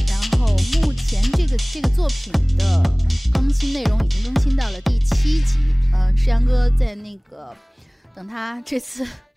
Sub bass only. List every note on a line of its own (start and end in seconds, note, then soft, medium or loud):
0.47 0.63 F2 medium
0.72 1.03 F1 loud
1.08 1.26 D#1 medium
1.34 1.43 A#1 loud
2.34 3.01 F2 loud
2.99 3.15 D#2 loud
3.24 3.32 A#1 medium
5.12 6.84 F1 medium